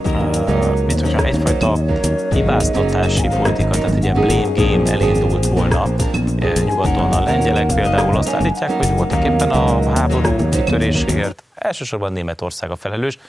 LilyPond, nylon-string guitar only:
\new Staff \with { instrumentName = "Nylon-string guitar" } { \time 4/4 \key ees \dorian \tempo 4 = 106 <ges bes des' ees' bes'>8. <ges bes des' ees' bes'>4 <ges bes des' ees' des''>8. <ges bes des' ees' c''>16 r8 <ges bes des' ees' bes'>8. | <ges bes des' ees' aes'>8. <ges bes des' ees' aes'>4 <ges bes des' ees' c''>8. <ges bes des' ees' bes'>16 r8 <ges bes des' ees' aes'>8. | <f bes c' d' aes'>8. <f bes c' d' aes'>4 <f bes c' d' c''>8. <f bes c' d' bes'>16 r8 <f bes c' d' aes'>8. | <ges bes des' ees' bes'>8. <ges bes des' ees' bes'>4 <ges bes des' ees' ees''>8. <ges bes des' ees' des''>16 r8 <ges bes des' ees' bes'>8. |
<ges bes des' ees' bes'>8. <ges bes des' ees' bes'>4 <ges bes des' ees' des''>8. <ges bes des' ees' c''>16 r8 <ges bes des' ees' bes'>8. | }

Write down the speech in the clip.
mint hogyha egyfajta hibáztatási politika, tehát egy ilyen blame game elindult volna, nyugaton. A lengyelek például azt állítják, hogy voltak éppen a háború kitöréséért elsősorban Németország a felelős.